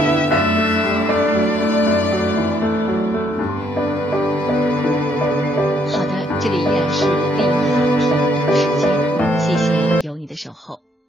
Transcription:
Already playing: grand piano B2 D3 A3 B3 D5 E5 F#5 G5, string section D4 G4 D5, cello E4, violin E5
0.06 grand piano B3
0.31 grand piano F#2 E5, string section A3 E4 D5, cello D4, violin E5
0.57 grand piano A3
0.83 grand piano G3
1.09 grand piano A3 D5, violin D5
1.35 grand piano F#3
1.60 grand piano A3
1.87 grand piano F#2
2.12 grand piano F#3
2.37 grand piano E3
2.62 grand piano A3
2.88 grand piano F#3
3.14 grand piano A3
3.39 grand piano G2, cello D3, string section B3 D4 D5, violin B4
3.76 grand piano B3 D5
4.12 grand piano G4 D5
4.48 grand piano B3 D5
4.84 grand piano D3
5.20 grand piano B3 D5
5.57 grand piano G4 D5
5.93 grand piano B3 D5
6.30 grand piano G2, cello D3, string section B3 D4 D5, violin B4
6.65 grand piano B3 D5
7.01 grand piano G4 D5
7.39 grand piano B3 D5
7.74 grand piano B3
8.11 grand piano B3 D5
8.48 grand piano G4 D5
8.83 grand piano B3 D5
9.19 grand piano A2, cello E3, string section A3 E4 C5, violin C5
9.55 grand piano A3 C5
9.91 grand piano E4 C5

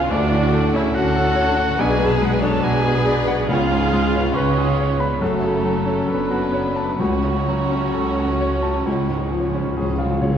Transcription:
Already playing: grand piano C#2 G#2 B3 C#4 G#4 B4 C#5 G#5, violin section B3 G#4, viola section F4
0.10 grand piano D2, double bass section D2, cello section D3, french horn section A3 D4, violin section D4 F#4, viola section D4, cor anglais D5
0.31 grand piano A2, violin section C#4
0.52 grand piano A3, violin section D4
0.74 grand piano C#4, violin section C#4 G#4, viola section E4, cor anglais E5
0.94 double bass section D2, cello section D3, violin section D4 A4, grand piano F#4, viola section F#4, cor anglais F#5
1.16 violin section C#4, grand piano A4
1.36 violin section D4, grand piano C#5
1.57 violin section C#4, grand piano F#5
1.78 grand piano B1, double bass section B1, cello section B2, french horn section B3 D4, violin section D4 B4, viola section G#4, cor anglais G#5
2.00 grand piano F#2, violin section B3
2.06 cor anglais A5
2.16 cor anglais G#5
2.21 grand piano G#3, violin section D4, cor anglais F#5
2.34 cor anglais G#5
2.42 violin section B3 C#5, grand piano D4, viola section A4, cor anglais A5
2.63 double bass section B1, cello section B2, violin section D4 B4, grand piano F#4, viola section G#4, cor anglais G#5
2.84 violin section B3, grand piano G#4
3.05 violin section D4, grand piano D5
3.25 violin section B3, grand piano F#5
3.48 double bass section C#2, grand piano C#2, cello section C#3, timpani C#3, french horn section B3 C#4, violin section C#4 G#4, viola section F4, cor anglais F5
3.70 grand piano G#2, violin section B3
3.92 grand piano G#3, violin section C#4
4.13 violin section B3, grand piano C#4
4.34 double bass section C#2, cello section C#3, violin section C#4 F4, viola section C#4, grand piano B4, cor anglais C#5
4.56 violin section B3, grand piano G#4
4.78 violin section C#4, grand piano C#5
4.99 violin section B3 D4, viola section B3, cor anglais B4, grand piano B5
5.21 double bass section F#1, cello section F#2, grand piano F#2, viola section A3, french horn section A3 F#4, violin section C#4, cor anglais A4
5.42 grand piano C#3, violin section A3
5.64 grand piano F#3, violin section C#4
5.85 violin section A3, grand piano C#4
6.08 double bass section F#1, cello section F#2, viola section B3, violin section C#4 D4, grand piano A4, cor anglais B4
6.30 violin section A3, grand piano F#4
6.53 violin section C#4, grand piano C#5
6.76 violin section A3, grand piano A5
6.99 cello section C#2, grand piano C#2, double bass section C#2, timpani C#3, french horn section A3 F#4, violin section C#4 F#4, viola section C#4, cor anglais C#5
7.23 grand piano C#3, violin section A3
7.47 grand piano F#3, violin section C#4
7.72 violin section A3, grand piano C#4
7.94 cello section C#2, double bass section C#2, violin section C#4, grand piano A4
8.17 violin section A3, grand piano F#4
8.40 violin section C#4, grand piano C#5
8.63 violin section A3, grand piano A5
8.86 grand piano C#2, cello section C#2, double bass section C#2, timpani C#3, french horn section G#3 F4, violin section C#4
8.95 timpani C#3
9.09 grand piano G#2, timpani C#3, violin section G#3
9.19 timpani C#3
9.27 timpani C#3, violin section C#4
9.31 timpani C#3, grand piano F3
9.43 timpani C#3
9.50 timpani C#3
9.54 violin section G#3, grand piano C#4
9.58 timpani C#3
9.66 timpani C#3
9.75 double bass section C#2, cello section C#2, timpani C#3, violin section C#4, grand piano G#4
9.82 timpani C#3
9.89 timpani C#3
9.97 timpani C#3, violin section G#3, grand piano F4
10.05 timpani C#3
10.13 timpani C#3
10.21 timpani C#3, violin section C#4, grand piano C#5
10.30 timpani C#3

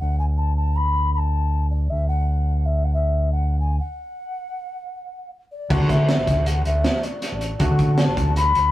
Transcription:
0.00 fingered electric bass D2, ocarina F#5
0.19 ocarina G#5
0.37 ocarina A5
0.56 ocarina A5
0.76 ocarina B5
1.13 ocarina B5
1.17 ocarina A5
1.70 ocarina D5
1.90 fingered electric bass D2, ocarina E5
2.08 ocarina F#5
2.65 ocarina E5
2.84 ocarina F#5
2.94 ocarina E5
3.32 ocarina F#5
3.60 ocarina G#5
3.80 ocarina F#5
5.52 ocarina D5
5.69 fingered electric bass D2, grand piano F#3 A3 D4 F#4, ocarina F#5, kick, crash
5.80 fingered electric bass D3
5.89 ocarina E5, kick, snare, closed hi-hat
6.09 snare, closed hi-hat
6.18 fingered electric bass A1
6.27 fingered electric bass D2, kick, snare, closed hi-hat
6.46 ocarina F#5, closed hi-hat
6.65 fingered electric bass D2, ocarina E5, closed hi-hat
6.84 snare, closed hi-hat
7.03 ocarina D5, closed hi-hat
7.22 snare, closed hi-hat
7.32 fingered electric bass A1
7.41 closed hi-hat
7.59 fingered electric bass D2, grand piano F#3 A3 D4 F#4, ocarina F#5, kick, closed hi-hat
7.70 fingered electric bass D3
7.79 kick, closed hi-hat
7.98 ocarina A5, snare, closed hi-hat
8.08 fingered electric bass A1
8.17 fingered electric bass D2, kick, closed hi-hat
8.36 ocarina B5, closed hi-hat
8.55 fingered electric bass D2, closed hi-hat

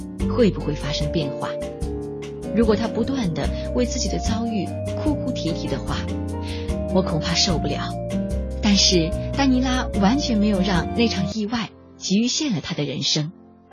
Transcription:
Already playing: nylon-string guitar G#2 F#3 C4 D4
0.19 upright bass G1, nylon-string guitar G3 A#3 F4 A4, vibraphone A4, kick, cross-stick, closed hi-hat, shaker
0.39 closed hi-hat, shaker
0.43 vibraphone A#4
0.60 nylon-string guitar A#3 F4 A4, vibraphone C5, closed hi-hat
0.80 kick, closed hi-hat, shaker
0.84 vibraphone D5
1.00 upright bass D2, nylon-string guitar D3, kick, cross-stick, closed hi-hat, shaker
1.20 nylon-string guitar A#3 F4 A4, closed hi-hat, shaker
1.41 vibraphone D5, closed hi-hat, shaker
1.61 nylon-string guitar C4 F4 G#4, kick, cross-stick, closed hi-hat, shaker
1.65 vibraphone A#4
1.81 upright bass D2, nylon-string guitar D3, kick, closed hi-hat, shaker
1.86 vibraphone G#4
2.02 closed hi-hat, shaker
2.22 cross-stick, closed hi-hat
2.42 nylon-string guitar F3 B3 D#4, vibraphone C#5, kick, closed hi-hat, shaker
2.62 upright bass G1, nylon-string guitar G2, kick, closed hi-hat, shaker
2.83 nylon-string guitar F3 B3 D#4, cross-stick, closed hi-hat, shaker
3.03 upright bass D#2, closed hi-hat
3.07 vibraphone A#4
3.23 upright bass C#2, kick, closed hi-hat, shaker
3.44 upright bass C2, nylon-string guitar C3 D#3 A#3 D4, vibraphone D#5, kick, cross-stick, closed hi-hat, shaker
3.64 vibraphone D5, closed hi-hat, shaker
3.84 closed hi-hat, shaker
4.05 vibraphone F5, kick, closed hi-hat, shaker
4.25 upright bass G2, nylon-string guitar G2 D#3 A#3 D4, kick, cross-stick, closed hi-hat, shaker
4.46 closed hi-hat, shaker
4.65 nylon-string guitar D#3 A#3 D4, closed hi-hat, shaker
4.69 vibraphone D#5
4.86 nylon-string guitar G#3 C4 D4, kick, cross-stick, closed hi-hat, shaker
5.06 upright bass A#1, nylon-string guitar A#2, vibraphone D5, kick, closed hi-hat, shaker
5.27 closed hi-hat, shaker
5.47 nylon-string guitar G#3 C4 D4, vibraphone C5, cross-stick, closed hi-hat, shaker
5.67 kick, closed hi-hat, shaker
5.87 upright bass F2, nylon-string guitar F3, kick, closed hi-hat, shaker
6.08 nylon-string guitar G#3 C4 D4, cross-stick, closed hi-hat, shaker
6.28 vibraphone A#4, closed hi-hat, shaker
6.48 kick, closed hi-hat, shaker
6.68 upright bass D#2, nylon-string guitar D#3 G3 D4 F4, vibraphone D#5, kick, cross-stick, closed hi-hat, shaker
6.88 nylon-string guitar G3 D4 F4, vibraphone D5, closed hi-hat, shaker
7.08 closed hi-hat, shaker
7.29 vibraphone F5, kick, closed hi-hat, shaker
7.49 upright bass A#1, nylon-string guitar A#2 G3 D4 F4, kick, cross-stick, closed hi-hat, shaker
7.70 closed hi-hat, shaker
7.90 vibraphone D5, closed hi-hat, shaker
8.10 nylon-string guitar G3 A#3 D#4, kick, cross-stick, closed hi-hat, shaker
8.30 upright bass C2, nylon-string guitar C3, vibraphone C5, kick, closed hi-hat, shaker
8.50 closed hi-hat, shaker
8.71 vibraphone D#5, cross-stick, closed hi-hat
8.91 nylon-string guitar A3 C#4 D#4, kick, closed hi-hat, shaker
9.12 upright bass B1, nylon-string guitar B2, kick, closed hi-hat, shaker
9.33 nylon-string guitar A3 C#4 D#4, cross-stick, closed hi-hat, shaker
9.54 vibraphone C#5, closed hi-hat
9.73 kick, closed hi-hat, shaker
9.91 upright bass A#1, nylon-string guitar A#2 G3 D4 F4, string section A#3 F4 G4 D6, vibraphone F5, kick, cross-stick, closed hi-hat, shaker
10.14 vibraphone D5, closed hi-hat, shaker
10.35 closed hi-hat
10.54 nylon-string guitar G3 D4 F4, vibraphone F5, kick, closed hi-hat, shaker
10.75 upright bass F2, nylon-string guitar F3, kick, cross-stick, closed hi-hat, shaker
10.95 closed hi-hat, shaker
11.15 nylon-string guitar G3 F4, vibraphone D#5, closed hi-hat

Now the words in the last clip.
会不会发生变化。”如果他不断的为自己的遭遇哭哭啼啼的话，我恐怕受不了。但是丹尼拉完全没有让那场意外局限了他的人生。